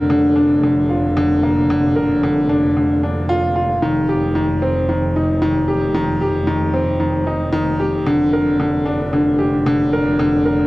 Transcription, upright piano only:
0.00 0.10 D3 loud
0.00 1.96 A#4 medium
0.10 0.36 D3 loud
0.36 0.52 D4 medium
0.63 0.89 D3 medium
0.89 1.05 F4 medium
1.17 1.42 D3 loud
1.43 1.69 A#3 medium
1.70 1.95 D3 loud
1.96 2.22 A#4 medium
2.23 2.49 D3 medium
2.49 2.65 D4 medium
2.77 3.02 D3 medium
3.03 3.28 D4 medium
3.29 3.44 F4 loud
3.56 3.81 F4 medium
3.82 4.08 D#3 loud
4.09 4.34 G4 medium
4.35 4.61 D#3 medium
4.62 4.77 C4 medium
4.89 5.14 D#3 medium
5.16 5.31 D#4 medium
5.42 5.67 D#3 loud
5.68 5.83 G4 medium
5.95 6.20 D#3 loud
6.21 6.47 G4 medium
6.47 6.73 D#3 loud
6.74 6.89 C4 medium
7.00 7.26 D#3 medium
7.27 7.42 D#4 medium
7.53 7.79 D#3 loud
7.79 7.95 G4 medium
8.06 8.32 D3 loud
8.33 8.59 A#4 medium
8.60 8.85 D3 medium
8.86 9.01 D4 medium
9.13 9.38 D3 medium
9.39 9.54 G4 medium
9.66 9.92 D3 loud
9.93 10.08 A#4 medium
10.19 10.45 D3 loud
10.46 10.66 A#4 medium

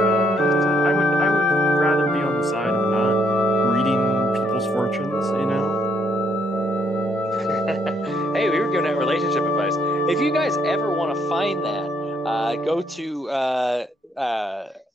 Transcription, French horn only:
0.00 0.38 G3 soft
0.39 0.94 F3 medium
0.94 2.05 F3 medium
2.08 2.64 F3 medium
2.66 3.23 G3 medium
3.24 4.45 G3 soft
4.47 5.11 G3 soft
5.12 5.79 G3 soft
5.80 7.12 G3 soft
7.29 8.06 G3 soft
8.07 12.69 F3 soft

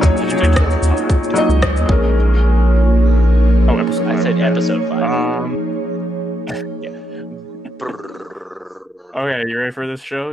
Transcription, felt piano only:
0.00 1.34 F#3 medium
0.00 0.03 D#4 medium
0.00 1.33 D#4 medium
0.00 0.05 C#5 medium
0.05 1.34 C#5 medium
1.34 1.88 F#3 medium
1.34 1.89 D#4 medium
1.38 1.90 D#5 medium
1.86 6.43 G#3 medium
1.86 6.46 C#4 medium
1.92 6.49 A#4 medium

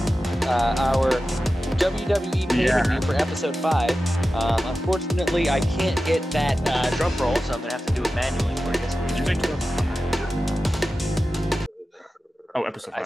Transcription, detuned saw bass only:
0.25 0.58 F2 loud
0.59 1.45 D#1 loud
1.46 1.97 F1 loud
3.02 3.35 F2 loud
3.89 4.22 F2 loud
4.23 4.74 F1 loud
5.79 6.13 F2 medium
7.01 7.17 F1 medium
7.18 7.52 F1 loud
7.88 9.25 F1 loud
9.61 9.77 F1 loud
9.78 9.94 F1 loud
9.96 10.29 F1 loud

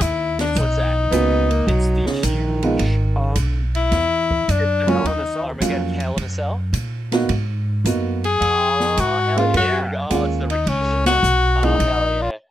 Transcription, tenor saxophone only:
0.02 0.40 E4 medium
0.41 0.60 D4 medium
0.59 2.25 D#4 medium
3.76 4.52 E4 medium
4.50 4.91 D4 medium
4.89 5.09 C#4 medium
5.07 5.45 D#4 medium
8.25 9.02 G#4 loud
9.00 9.38 F#4 medium
9.39 9.55 F4 medium
9.57 9.80 F#4 medium
10.51 10.70 D#4 medium
10.69 11.06 C#4 medium
11.07 11.66 F#4 loud
11.64 12.23 D#4 medium
12.22 12.31 F4 medium

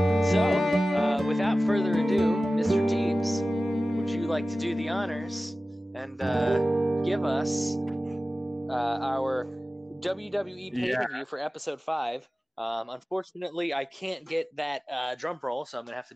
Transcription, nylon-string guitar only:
0.00 0.51 F#2 medium
0.00 0.49 F#5 medium
0.09 0.43 A3 soft
0.30 0.65 F#3 soft
0.52 0.74 D#3 soft
0.52 0.72 D#5 medium
0.73 1.10 F#3 soft
0.73 1.17 D5 medium
0.97 1.18 A3 soft
1.18 2.64 D3 medium
1.18 1.89 C5 medium
1.43 1.82 A3 soft
1.68 2.07 D4 soft
1.93 2.17 C4 soft
1.93 2.18 A#4 medium
2.18 2.59 A3 soft
2.18 2.67 A4 medium
2.43 2.67 D4 soft
2.65 6.14 G2 medium
2.65 6.15 A#3 soft
2.65 6.15 D4 soft
2.70 5.53 G4 medium
6.21 10.84 G2 soft
6.27 10.90 D3 soft
6.33 10.97 A#3 soft
6.40 11.03 D4 soft
6.47 11.10 G4 soft
6.53 11.16 A#4 soft

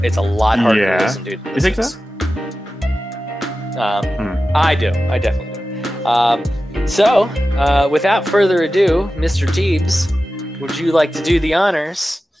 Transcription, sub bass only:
0.00 0.36 F2 loud
0.39 0.52 C2 loud
2.21 2.35 D#2 medium
2.81 2.95 C2 medium
4.33 4.47 C2 medium
4.49 5.21 F2 loud
5.24 5.38 C2 loud
6.76 6.89 G1 medium
7.36 7.63 C2 loud
7.67 7.80 C2 medium
9.18 9.31 C2 medium
9.33 10.06 F2 loud
10.09 10.22 C2 loud

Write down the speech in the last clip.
It's a lot harder Yeah. to listen to than this. You think so? Um, Hmm. I do. I definitely do. Um, so, uh, without further ado, Mr. Teebs, would you like to do the honors